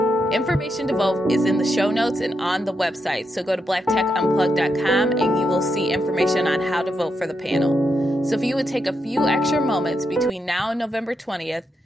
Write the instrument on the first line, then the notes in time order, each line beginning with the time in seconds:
grand piano
Already playing: D3 F#3 A3 B3 A4 B4
0.91 F#3 F#4
1.25 B2 F#3 D4
3.87 A3 A4
4.22 D3 F#3 A3
4.88 B3 B4
5.21 D3 F#3 A3 A4
6.20 F#3 F#4
7.51 C#3 E3 C#4
9.16 D3 F#3 A3 A4
10.16 B3 B4